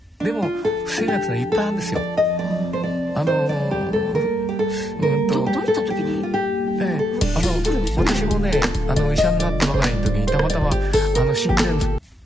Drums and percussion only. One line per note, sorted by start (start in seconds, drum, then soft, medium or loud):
7.21 closed hi-hat medium
7.21 crash loud
7.43 open hi-hat medium
7.65 closed hi-hat medium
7.87 closed hi-hat medium
8.08 snare loud
8.08 clap medium
8.08 closed hi-hat medium
8.31 closed hi-hat medium
8.53 closed hi-hat medium
8.63 cross-stick loud
8.63 snare loud
8.63 clap medium
8.75 closed hi-hat medium
8.96 closed hi-hat medium
9.18 open hi-hat medium
9.40 closed hi-hat medium
9.61 snare loud
9.61 clap medium
9.61 closed hi-hat medium
9.83 snare loud
9.83 clap medium
9.83 closed hi-hat medium
10.06 closed hi-hat medium
10.28 closed hi-hat medium
10.39 cross-stick loud
10.50 closed hi-hat medium
10.72 closed hi-hat medium
10.93 open hi-hat medium
11.15 closed hi-hat medium
11.37 closed hi-hat medium
11.58 snare loud
11.58 clap medium
11.58 closed hi-hat medium
11.81 closed hi-hat medium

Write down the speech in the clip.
でも不整脈のいっぱいあるんですよ。あのー、うんとどういった時にえー、あの、ね、私もねあの医者になったばかりの時にたまたまあの心電図